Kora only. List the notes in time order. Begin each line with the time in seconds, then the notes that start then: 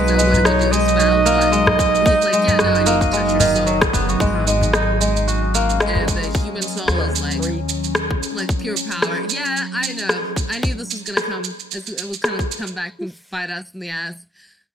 Already playing: G#3 A#3 D#4 F#4
0.18 G#3
0.45 D#4
0.71 G#3
0.99 F#4
1.25 A#3
1.52 G#3
1.79 G#3
2.06 D#4
2.33 G#3
2.60 F#4
2.86 A#3
3.13 G#3
3.40 D#3
3.66 F#3
3.94 B3
4.09 F#4
4.20 G#3
4.47 G#3
4.74 D#4
5.00 G#3
5.27 F#4
5.54 A#3
5.81 G#3
6.08 G#3